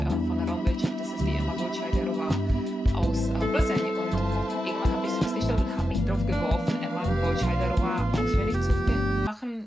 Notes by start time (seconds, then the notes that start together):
Already playing: D2 F3 A3 C4 F4
0.09 E2 G3 B3 D4 E4 G4 E5 B5, closed hi-hat, muted conga
0.46 closed hi-hat, muted conga
0.67 kick, closed hi-hat
0.82 snare, closed hi-hat, high conga
1.03 closed hi-hat
1.19 D2, closed hi-hat, low conga
1.40 closed hi-hat
1.57 closed hi-hat, muted conga, low conga
1.77 closed hi-hat
1.92 G3 B3 D4 G4, kick, closed hi-hat, muted conga, low conga
2.14 closed hi-hat
2.30 G2, snare, closed hi-hat, high conga
2.49 kick, closed hi-hat, high conga
2.66 closed hi-hat
2.86 G1, kick, snare, closed hi-hat
3.02 A1 G3 C4 E4 B4 C5 E5 A5, kick, closed hi-hat, muted conga
3.39 A4, closed hi-hat, muted conga
3.59 kick, closed hi-hat
3.75 A4, snare, closed hi-hat, high conga
3.95 closed hi-hat
4.12 G1 F4, closed hi-hat, low conga
4.32 closed hi-hat
4.49 E4, closed hi-hat, muted conga
4.69 closed hi-hat
4.84 G3 C4 E4 B4, kick, closed hi-hat, muted conga, low conga
5.05 F4, closed hi-hat
5.21 E4, muted fingered electric bass stroke, snare, closed hi-hat, high conga
5.41 A1, high conga
5.58 kick, closed hi-hat
5.78 F1, snare, closed hi-hat
5.94 G1 E3 F3 A3 B3 D4 B4 F5, closed hi-hat, muted conga
6.14 closed hi-hat
6.32 D4, closed hi-hat, muted conga
6.51 kick, closed hi-hat
6.67 snare, closed hi-hat, high conga
7.00 F#4
7.04 F1, closed hi-hat, low conga
7.08 G4
7.24 closed hi-hat
7.41 B1 F4, closed hi-hat, muted conga, low conga
7.61 closed hi-hat
7.77 F3 A3 B3 F4, muted fingered electric bass stroke, kick, closed hi-hat, muted conga, low conga
7.98 A1, closed hi-hat
8.14 A4, snare, closed hi-hat, high conga
8.34 G1, kick, high conga
8.50 F1, closed hi-hat
8.54 G4
8.70 kick, closed hi-hat
8.86 G1 F3 A3 B3 D4 D5, kick, crash, muted conga